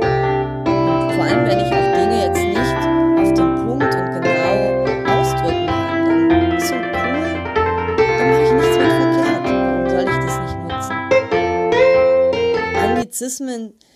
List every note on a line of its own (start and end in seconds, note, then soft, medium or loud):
0.00 0.51 C2 medium
0.00 1.34 C3 medium
0.00 1.11 A#3 medium
0.00 0.14 C4 medium
0.00 0.41 G4 medium
0.00 0.92 D5 medium
0.23 1.91 D4 medium
0.66 0.98 C2 medium
0.66 1.34 G3 medium
0.66 1.09 E4 medium
0.87 2.67 C4 medium
1.09 1.25 C2 medium
1.09 1.48 D4 medium
1.29 1.78 C2 medium
1.29 2.60 A#2 medium
1.29 2.34 D5 medium
1.51 1.72 F4 medium
1.71 2.36 G4 medium
1.71 2.99 A#4 medium
1.93 2.41 F2 medium
1.93 2.60 F3 medium
2.35 2.55 F4 medium
2.35 3.46 D5 medium
2.55 3.04 C2 medium
2.55 3.79 C3 medium
2.55 3.35 E4 medium
2.76 4.44 D4 medium
3.17 3.51 C2 medium
3.17 3.85 G3 medium
3.38 5.18 C4 medium
3.60 3.76 C2 medium
3.80 3.97 C2 loud
3.80 6.14 C3 medium
3.80 5.12 A4 medium
4.22 5.11 F4 medium
4.22 4.86 C5 loud
4.43 4.92 C2 medium
4.43 6.36 G3 medium
4.85 6.26 G4 medium
4.85 4.92 A4 loud
5.05 5.38 C2 medium
5.05 5.88 E4 medium
5.05 5.48 G4 loud
5.27 5.67 C4 medium
5.48 5.64 G2 medium
5.48 5.67 F4 medium
5.68 6.17 G2 loud
5.68 6.93 C4 medium
5.68 6.27 E4 medium
5.88 7.45 E4 medium
6.10 7.37 A#4 medium
6.30 6.47 F2 loud
6.30 8.64 F3 medium
6.30 7.24 G5 medium
6.41 7.00 F5 medium
6.51 6.93 E5 medium
6.62 6.82 D5 medium
6.72 7.14 C5 medium
6.83 7.03 D5 medium
6.93 7.42 F2 medium
6.93 8.73 C4 medium
6.93 7.97 E5 medium
7.04 7.24 D5 medium
7.14 7.34 C5 medium
7.24 8.35 D5 medium
7.35 7.65 C5 medium
7.45 7.77 A#4 medium
7.56 7.89 F2 loud
7.56 7.84 A4 medium
7.66 8.85 C5 medium
7.78 8.35 A#4 medium
7.88 8.29 A4 medium
7.97 8.14 C2 medium
7.97 8.19 G4 medium
7.97 8.57 A4 loud
8.08 8.19 F4 medium
8.18 8.67 C2 medium
8.18 8.49 F4 medium
8.18 8.39 G4 medium
8.29 8.80 A4 medium
8.39 9.81 G4 medium
8.50 9.22 F4 medium
8.59 9.28 E4 medium
8.59 8.84 F4 medium
8.70 10.38 D4 medium
8.80 8.98 C2 loud
8.80 11.14 C3 medium
8.80 10.12 A4 medium
8.84 9.22 E4 medium
9.22 9.31 D4 medium
9.22 10.13 F4 medium
9.44 9.93 C2 medium
9.44 11.37 G3 medium
9.44 10.04 C4 medium
9.85 11.27 G4 medium
10.07 10.39 C2 loud
10.07 10.90 E4 medium
10.27 10.69 C4 medium
10.49 10.65 G2 medium
10.70 11.18 G2 loud
10.70 11.93 C4 medium
10.90 12.47 E4 medium
11.11 11.72 A#4 medium
11.11 11.17 C5 loud
11.31 11.48 F2 medium
11.31 13.02 F3 medium
11.31 11.72 A4 medium
11.31 12.43 D5 medium
11.72 12.63 A#4 medium
11.72 12.31 C5 loud
11.94 12.43 F2 medium
11.94 13.02 C4 medium
12.33 12.53 A#4 loud
12.33 13.02 C5 medium
12.54 12.89 F2 medium
12.54 12.77 A4 medium
12.54 13.02 A4 medium
12.74 13.02 F4 medium
12.74 12.95 G4 medium
12.96 13.02 C2 medium
12.96 13.02 F4 medium